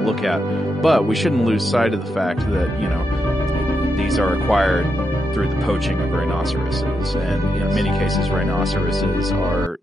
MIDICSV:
0, 0, Header, 1, 8, 480
1, 0, Start_track
1, 0, Key_signature, -3, "minor"
1, 0, Tempo, 576923
1, 62, Time_signature, 4, 2, 24, 8
1, 8041, End_track
2, 0, Start_track
2, 0, Title_t, "Felt piano"
2, 0, Program_c, 0, 0
2, 0, Control_c, 0, 64, 127
2, 0, Note_on_c, 0, 71, 26
2, 0, Note_on_c, 0, 83, 32
2, 0, Note_on_c, 0, 89, 33
2, 510, Note_off_c, 0, 71, 0
2, 512, Note_off_c, 0, 83, 0
2, 1227, Note_off_c, 0, 89, 0
2, 1975, Note_on_c, 0, 91, 32
2, 1997, Control_c, 0, 64, 0
2, 2121, Control_c, 0, 64, 127
2, 2697, Note_on_c, 0, 86, 31
2, 2699, Note_on_c, 0, 74, 28
2, 3385, Note_off_c, 0, 91, 0
2, 4106, Note_off_c, 0, 86, 0
2, 4107, Note_off_c, 0, 74, 0
2, 4146, Note_on_c, 0, 72, 31
2, 4147, Note_on_c, 0, 86, 33
2, 5106, Note_on_c, 0, 83, 41
2, 5107, Note_on_c, 0, 71, 30
2, 5551, Note_off_c, 0, 72, 0
2, 5551, Note_off_c, 0, 86, 0
2, 5839, Control_c, 0, 64, 0
2, 5958, Control_c, 0, 64, 127
2, 6511, Note_off_c, 0, 71, 0
2, 6511, Note_off_c, 0, 83, 0
2, 6543, Note_on_c, 0, 79, 41
2, 7949, Note_off_c, 0, 79, 0
2, 8041, End_track
3, 0, Start_track
3, 0, Title_t, "Analog synth pad"
3, 0, Program_c, 1, 89
3, 0, Note_on_c, 1, 50, 49
3, 0, Note_on_c, 1, 59, 52
3, 0, Note_on_c, 1, 67, 47
3, 0, Note_on_c, 1, 71, 50
3, 1945, Note_off_c, 1, 67, 0
3, 1946, Note_off_c, 1, 59, 0
3, 1979, Note_off_c, 1, 71, 0
3, 1981, Note_off_c, 1, 50, 0
3, 1981, Note_on_c, 1, 51, 48
3, 1981, Note_on_c, 1, 62, 49
3, 1982, Note_on_c, 1, 60, 52
3, 1984, Note_on_c, 1, 67, 52
3, 5788, Note_off_c, 1, 51, 0
3, 5788, Note_off_c, 1, 60, 0
3, 5788, Note_off_c, 1, 62, 0
3, 5790, Note_off_c, 1, 67, 0
3, 5815, Note_on_c, 1, 62, 52
3, 5815, Note_on_c, 1, 74, 54
3, 5816, Note_on_c, 1, 50, 52
3, 5819, Note_on_c, 1, 67, 54
3, 8041, Note_off_c, 1, 50, 0
3, 8041, Note_off_c, 1, 62, 0
3, 8041, Note_off_c, 1, 67, 0
3, 8041, Note_off_c, 1, 74, 0
3, 8041, End_track
4, 0, Start_track
4, 0, Title_t, "Viola section"
4, 0, Program_c, 2, 48
4, 0, Note_on_c, 2, 50, 49
4, 0, Note_on_c, 2, 71, 44
4, 1781, Note_off_c, 2, 50, 0
4, 1784, Note_off_c, 2, 71, 0
4, 1979, Note_on_c, 2, 74, 44
4, 1981, Note_on_c, 2, 63, 46
4, 2029, Note_off_c, 2, 63, 0
4, 2104, Note_on_c, 2, 63, 36
4, 2151, Note_off_c, 2, 63, 0
4, 2222, Note_on_c, 2, 62, 34
4, 2270, Note_off_c, 2, 62, 0
4, 2342, Note_on_c, 2, 63, 48
4, 2390, Note_off_c, 2, 63, 0
4, 2584, Note_on_c, 2, 62, 36
4, 2631, Note_off_c, 2, 62, 0
4, 2702, Note_on_c, 2, 63, 42
4, 2750, Note_off_c, 2, 63, 0
4, 2817, Note_on_c, 2, 63, 34
4, 2866, Note_off_c, 2, 63, 0
4, 2944, Note_on_c, 2, 63, 46
4, 2991, Note_off_c, 2, 63, 0
4, 3063, Note_on_c, 2, 63, 34
4, 3110, Note_off_c, 2, 63, 0
4, 3185, Note_on_c, 2, 62, 37
4, 3232, Note_off_c, 2, 62, 0
4, 3309, Note_on_c, 2, 63, 57
4, 3355, Note_off_c, 2, 63, 0
4, 3429, Note_on_c, 2, 63, 39
4, 3475, Note_off_c, 2, 63, 0
4, 3553, Note_on_c, 2, 62, 41
4, 3599, Note_off_c, 2, 62, 0
4, 3659, Note_on_c, 2, 63, 48
4, 3708, Note_off_c, 2, 63, 0
4, 3784, Note_on_c, 2, 63, 42
4, 3831, Note_off_c, 2, 63, 0
4, 3901, Note_on_c, 2, 63, 49
4, 3949, Note_off_c, 2, 63, 0
4, 4016, Note_on_c, 2, 63, 35
4, 4065, Note_off_c, 2, 63, 0
4, 4140, Note_on_c, 2, 62, 34
4, 4189, Note_off_c, 2, 62, 0
4, 4256, Note_on_c, 2, 63, 47
4, 4305, Note_off_c, 2, 63, 0
4, 4502, Note_on_c, 2, 62, 33
4, 4550, Note_off_c, 2, 62, 0
4, 4622, Note_on_c, 2, 63, 44
4, 4670, Note_off_c, 2, 63, 0
4, 4737, Note_on_c, 2, 63, 38
4, 4786, Note_off_c, 2, 63, 0
4, 4855, Note_on_c, 2, 63, 50
4, 4905, Note_off_c, 2, 63, 0
4, 4977, Note_on_c, 2, 63, 31
4, 5026, Note_off_c, 2, 63, 0
4, 5105, Note_on_c, 2, 62, 37
4, 5152, Note_off_c, 2, 62, 0
4, 5219, Note_on_c, 2, 63, 50
4, 5268, Note_off_c, 2, 63, 0
4, 5350, Note_on_c, 2, 63, 37
4, 5396, Note_off_c, 2, 63, 0
4, 5455, Note_on_c, 2, 62, 37
4, 5504, Note_off_c, 2, 62, 0
4, 5580, Note_on_c, 2, 63, 46
4, 5628, Note_off_c, 2, 63, 0
4, 5701, Note_on_c, 2, 63, 40
4, 5749, Note_off_c, 2, 63, 0
4, 5787, Note_off_c, 2, 74, 0
4, 5826, Note_on_c, 2, 71, 49
4, 5828, Note_on_c, 2, 62, 46
4, 5875, Note_off_c, 2, 62, 0
4, 5935, Note_on_c, 2, 62, 36
4, 5984, Note_off_c, 2, 62, 0
4, 6055, Note_on_c, 2, 59, 30
4, 6104, Note_off_c, 2, 59, 0
4, 6182, Note_on_c, 2, 62, 53
4, 6230, Note_off_c, 2, 62, 0
4, 6426, Note_on_c, 2, 59, 37
4, 6474, Note_off_c, 2, 59, 0
4, 6547, Note_on_c, 2, 62, 41
4, 6594, Note_off_c, 2, 62, 0
4, 6667, Note_on_c, 2, 62, 35
4, 6714, Note_off_c, 2, 62, 0
4, 6778, Note_on_c, 2, 62, 54
4, 6827, Note_off_c, 2, 62, 0
4, 6904, Note_on_c, 2, 62, 42
4, 6951, Note_off_c, 2, 62, 0
4, 7020, Note_on_c, 2, 59, 39
4, 7068, Note_off_c, 2, 59, 0
4, 7146, Note_on_c, 2, 62, 60
4, 7193, Note_off_c, 2, 62, 0
4, 7261, Note_on_c, 2, 62, 42
4, 7309, Note_off_c, 2, 62, 0
4, 7386, Note_on_c, 2, 59, 38
4, 7434, Note_off_c, 2, 59, 0
4, 7498, Note_on_c, 2, 62, 46
4, 7547, Note_off_c, 2, 62, 0
4, 7625, Note_on_c, 2, 62, 39
4, 7673, Note_off_c, 2, 62, 0
4, 7743, Note_on_c, 2, 62, 46
4, 7791, Note_off_c, 2, 62, 0
4, 7851, Note_on_c, 2, 62, 40
4, 7901, Note_off_c, 2, 62, 0
4, 7968, Note_on_c, 2, 59, 38
4, 8018, Note_off_c, 2, 59, 0
4, 8041, Note_off_c, 2, 71, 0
4, 8041, End_track
5, 0, Start_track
5, 0, Title_t, "Synth arpeggio sound"
5, 0, Program_c, 3, 84
5, 59, Note_on_c, 3, 55, 62
5, 132, Note_off_c, 3, 55, 0
5, 175, Note_on_c, 3, 67, 48
5, 249, Note_off_c, 3, 67, 0
5, 296, Note_on_c, 3, 62, 44
5, 370, Note_off_c, 3, 62, 0
5, 416, Note_on_c, 3, 55, 70
5, 490, Note_off_c, 3, 55, 0
5, 537, Note_on_c, 3, 67, 42
5, 611, Note_off_c, 3, 67, 0
5, 657, Note_on_c, 3, 62, 48
5, 730, Note_off_c, 3, 62, 0
5, 773, Note_on_c, 3, 55, 68
5, 847, Note_off_c, 3, 55, 0
5, 904, Note_on_c, 3, 59, 44
5, 976, Note_off_c, 3, 59, 0
5, 1023, Note_on_c, 3, 55, 66
5, 1095, Note_off_c, 3, 55, 0
5, 1149, Note_on_c, 3, 62, 45
5, 1219, Note_off_c, 3, 62, 0
5, 1266, Note_on_c, 3, 62, 49
5, 1337, Note_off_c, 3, 62, 0
5, 1385, Note_on_c, 3, 55, 65
5, 1456, Note_off_c, 3, 55, 0
5, 1505, Note_on_c, 3, 67, 49
5, 1576, Note_off_c, 3, 67, 0
5, 1744, Note_on_c, 3, 55, 67
5, 1815, Note_off_c, 3, 55, 0
5, 1860, Note_on_c, 3, 59, 42
5, 1932, Note_off_c, 3, 59, 0
5, 1974, Note_on_c, 3, 48, 71
5, 2048, Note_off_c, 3, 48, 0
5, 2096, Note_on_c, 3, 51, 51
5, 2169, Note_off_c, 3, 51, 0
5, 2219, Note_on_c, 3, 55, 49
5, 2292, Note_off_c, 3, 55, 0
5, 2341, Note_on_c, 3, 48, 73
5, 2413, Note_off_c, 3, 48, 0
5, 2587, Note_on_c, 3, 51, 46
5, 2657, Note_off_c, 3, 51, 0
5, 2700, Note_on_c, 3, 48, 75
5, 2773, Note_off_c, 3, 48, 0
5, 2824, Note_on_c, 3, 51, 52
5, 2895, Note_off_c, 3, 51, 0
5, 2946, Note_on_c, 3, 48, 70
5, 3017, Note_off_c, 3, 48, 0
5, 3060, Note_on_c, 3, 60, 47
5, 3133, Note_off_c, 3, 60, 0
5, 3181, Note_on_c, 3, 60, 53
5, 3253, Note_off_c, 3, 60, 0
5, 3301, Note_on_c, 3, 48, 74
5, 3373, Note_off_c, 3, 48, 0
5, 3421, Note_on_c, 3, 60, 54
5, 3493, Note_off_c, 3, 60, 0
5, 3544, Note_on_c, 3, 55, 51
5, 3615, Note_off_c, 3, 55, 0
5, 3660, Note_on_c, 3, 48, 64
5, 3733, Note_off_c, 3, 48, 0
5, 3784, Note_on_c, 3, 55, 46
5, 3855, Note_off_c, 3, 55, 0
5, 3898, Note_on_c, 3, 48, 69
5, 3971, Note_off_c, 3, 48, 0
5, 4018, Note_on_c, 3, 51, 53
5, 4091, Note_off_c, 3, 51, 0
5, 4140, Note_on_c, 3, 55, 51
5, 4213, Note_off_c, 3, 55, 0
5, 4258, Note_on_c, 3, 48, 73
5, 4331, Note_off_c, 3, 48, 0
5, 4498, Note_on_c, 3, 51, 43
5, 4571, Note_off_c, 3, 51, 0
5, 4620, Note_on_c, 3, 48, 72
5, 4692, Note_off_c, 3, 48, 0
5, 4736, Note_on_c, 3, 51, 54
5, 4810, Note_off_c, 3, 51, 0
5, 4855, Note_on_c, 3, 48, 70
5, 4929, Note_off_c, 3, 48, 0
5, 4978, Note_on_c, 3, 60, 50
5, 5051, Note_off_c, 3, 60, 0
5, 5099, Note_on_c, 3, 60, 52
5, 5172, Note_off_c, 3, 60, 0
5, 5221, Note_on_c, 3, 48, 71
5, 5293, Note_off_c, 3, 48, 0
5, 5337, Note_on_c, 3, 60, 51
5, 5410, Note_off_c, 3, 60, 0
5, 5464, Note_on_c, 3, 55, 53
5, 5535, Note_off_c, 3, 55, 0
5, 5583, Note_on_c, 3, 48, 67
5, 5655, Note_off_c, 3, 48, 0
5, 5706, Note_on_c, 3, 55, 48
5, 5776, Note_off_c, 3, 55, 0
5, 5823, Note_on_c, 3, 55, 73
5, 5894, Note_off_c, 3, 55, 0
5, 5940, Note_on_c, 3, 59, 49
5, 6012, Note_off_c, 3, 59, 0
5, 6059, Note_on_c, 3, 62, 51
5, 6132, Note_off_c, 3, 62, 0
5, 6178, Note_on_c, 3, 55, 70
5, 6251, Note_off_c, 3, 55, 0
5, 6420, Note_on_c, 3, 59, 49
5, 6493, Note_off_c, 3, 59, 0
5, 6535, Note_on_c, 3, 55, 69
5, 6609, Note_off_c, 3, 55, 0
5, 6655, Note_on_c, 3, 59, 50
5, 6729, Note_off_c, 3, 59, 0
5, 6773, Note_on_c, 3, 55, 70
5, 6848, Note_off_c, 3, 55, 0
5, 6898, Note_on_c, 3, 67, 52
5, 6971, Note_off_c, 3, 67, 0
5, 7015, Note_on_c, 3, 67, 50
5, 7089, Note_off_c, 3, 67, 0
5, 7133, Note_on_c, 3, 55, 71
5, 7208, Note_off_c, 3, 55, 0
5, 7259, Note_on_c, 3, 67, 55
5, 7332, Note_off_c, 3, 67, 0
5, 7373, Note_on_c, 3, 62, 50
5, 7448, Note_off_c, 3, 62, 0
5, 7495, Note_on_c, 3, 55, 72
5, 7569, Note_off_c, 3, 55, 0
5, 7614, Note_on_c, 3, 62, 45
5, 7688, Note_off_c, 3, 62, 0
5, 7738, Note_on_c, 3, 55, 70
5, 7811, Note_off_c, 3, 55, 0
5, 7856, Note_on_c, 3, 59, 54
5, 7930, Note_off_c, 3, 59, 0
5, 7975, Note_on_c, 3, 62, 54
5, 8041, Note_off_c, 3, 62, 0
5, 8041, End_track
6, 0, Start_track
6, 0, Title_t, "Cello section"
6, 0, Program_c, 4, 48
6, 0, Note_on_c, 4, 43, 49
6, 1817, Note_off_c, 4, 43, 0
6, 1982, Note_on_c, 4, 48, 51
6, 2030, Note_off_c, 4, 48, 0
6, 2105, Note_on_c, 4, 48, 34
6, 2152, Note_off_c, 4, 48, 0
6, 2223, Note_on_c, 4, 48, 30
6, 2270, Note_off_c, 4, 48, 0
6, 2345, Note_on_c, 4, 48, 51
6, 2393, Note_off_c, 4, 48, 0
6, 2580, Note_on_c, 4, 48, 38
6, 2629, Note_off_c, 4, 48, 0
6, 2703, Note_on_c, 4, 48, 49
6, 2751, Note_off_c, 4, 48, 0
6, 2825, Note_on_c, 4, 48, 35
6, 2872, Note_off_c, 4, 48, 0
6, 2944, Note_on_c, 4, 48, 50
6, 2991, Note_off_c, 4, 48, 0
6, 3065, Note_on_c, 4, 48, 33
6, 3112, Note_off_c, 4, 48, 0
6, 3187, Note_on_c, 4, 48, 35
6, 3234, Note_off_c, 4, 48, 0
6, 3304, Note_on_c, 4, 48, 55
6, 3352, Note_off_c, 4, 48, 0
6, 3428, Note_on_c, 4, 48, 36
6, 3475, Note_off_c, 4, 48, 0
6, 3546, Note_on_c, 4, 48, 37
6, 3593, Note_off_c, 4, 48, 0
6, 3665, Note_on_c, 4, 48, 49
6, 3713, Note_off_c, 4, 48, 0
6, 3788, Note_on_c, 4, 48, 32
6, 3835, Note_off_c, 4, 48, 0
6, 3904, Note_on_c, 4, 48, 52
6, 3952, Note_off_c, 4, 48, 0
6, 4028, Note_on_c, 4, 48, 35
6, 4075, Note_off_c, 4, 48, 0
6, 4147, Note_on_c, 4, 48, 35
6, 4194, Note_off_c, 4, 48, 0
6, 4268, Note_on_c, 4, 48, 52
6, 4315, Note_off_c, 4, 48, 0
6, 4507, Note_on_c, 4, 48, 36
6, 4554, Note_off_c, 4, 48, 0
6, 4623, Note_on_c, 4, 48, 57
6, 4671, Note_off_c, 4, 48, 0
6, 4747, Note_on_c, 4, 48, 39
6, 4794, Note_off_c, 4, 48, 0
6, 4863, Note_on_c, 4, 48, 56
6, 4911, Note_off_c, 4, 48, 0
6, 4984, Note_on_c, 4, 48, 37
6, 5032, Note_off_c, 4, 48, 0
6, 5099, Note_on_c, 4, 48, 35
6, 5148, Note_off_c, 4, 48, 0
6, 5219, Note_on_c, 4, 48, 55
6, 5267, Note_off_c, 4, 48, 0
6, 5340, Note_on_c, 4, 48, 37
6, 5389, Note_off_c, 4, 48, 0
6, 5459, Note_on_c, 4, 48, 41
6, 5508, Note_off_c, 4, 48, 0
6, 5580, Note_on_c, 4, 48, 49
6, 5628, Note_off_c, 4, 48, 0
6, 5704, Note_on_c, 4, 48, 34
6, 5752, Note_off_c, 4, 48, 0
6, 5823, Note_on_c, 4, 43, 52
6, 5871, Note_off_c, 4, 43, 0
6, 5944, Note_on_c, 4, 43, 36
6, 5992, Note_off_c, 4, 43, 0
6, 6062, Note_on_c, 4, 43, 37
6, 6110, Note_off_c, 4, 43, 0
6, 6181, Note_on_c, 4, 43, 58
6, 6229, Note_off_c, 4, 43, 0
6, 6427, Note_on_c, 4, 43, 39
6, 6474, Note_off_c, 4, 43, 0
6, 6545, Note_on_c, 4, 43, 55
6, 6592, Note_off_c, 4, 43, 0
6, 6660, Note_on_c, 4, 43, 38
6, 6708, Note_off_c, 4, 43, 0
6, 6786, Note_on_c, 4, 43, 55
6, 6833, Note_off_c, 4, 43, 0
6, 6904, Note_on_c, 4, 43, 40
6, 6951, Note_off_c, 4, 43, 0
6, 7022, Note_on_c, 4, 43, 38
6, 7070, Note_off_c, 4, 43, 0
6, 7150, Note_on_c, 4, 43, 55
6, 7196, Note_off_c, 4, 43, 0
6, 7270, Note_on_c, 4, 43, 37
6, 7316, Note_off_c, 4, 43, 0
6, 7391, Note_on_c, 4, 43, 41
6, 7437, Note_off_c, 4, 43, 0
6, 7511, Note_on_c, 4, 43, 52
6, 7558, Note_off_c, 4, 43, 0
6, 7631, Note_on_c, 4, 43, 35
6, 7677, Note_off_c, 4, 43, 0
6, 7745, Note_on_c, 4, 43, 51
6, 7792, Note_off_c, 4, 43, 0
6, 7870, Note_on_c, 4, 43, 41
6, 7916, Note_off_c, 4, 43, 0
6, 7986, Note_on_c, 4, 43, 36
6, 8033, Note_off_c, 4, 43, 0
6, 8041, End_track
7, 0, Start_track
7, 0, Title_t, "Sub bass"
7, 0, Program_c, 5, 38
7, 1981, Note_on_c, 5, 36, 60
7, 5825, Note_on_c, 5, 31, 58
7, 5837, Note_off_c, 5, 36, 0
7, 8041, Note_off_c, 5, 31, 0
7, 8041, End_track
8, 0, Start_track
8, 0, Title_t, "Sub drop"
8, 0, Program_c, 6, 103
8, 1982, Note_on_c, 6, 60, 46
8, 3902, Note_off_c, 6, 60, 0
8, 8041, End_track
0, 0, End_of_file